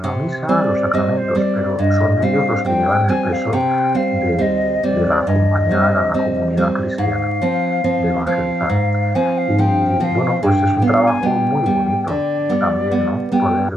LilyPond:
<<
  \new Staff \with { instrumentName = "Flute" } { \time 4/4 \key c \minor \tempo 4 = 70 r8 d''8 ees''16 c''16 d''8 ees''8 f''8 g''8 aes''16 f''16 | g''8 f''8 ees''8 d''8 ees''4. r8 | f''4. f''4 aes''16 f''16 g''8 f''8 | g''8 f''16 aes''16 g''4 d''4. g''8 | }
  \new Staff \with { instrumentName = "Nylon-string guitar" } { \clef bass \time 4/4 \key c \minor c8 <g c'>8 <g c'>8 <g c'>8 g,8 <g c'>8 <g c'>8 <g c'>8 | c8 <g c'>8 <g c'>8 <g c'>8 g,8 <g c'>8 <g c'>8 <g c'>8 | aes,8 <f c'>8 <f c'>8 <f c'>8 aes,8 <f c'>8 <f c'>8 <f c'>8 | g,8 <g b>8 <g b>8 <g b>8 d8 <g b>8 <g b>8 <g b>8 | }
>>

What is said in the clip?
la misa, los sacramentos, pero son ellos los que llevan el peso de, de la acompañar a la comunidad cristiana, de evangelizar. Y bueno, pues es un trabajo muy bonito también, ¿no? Poder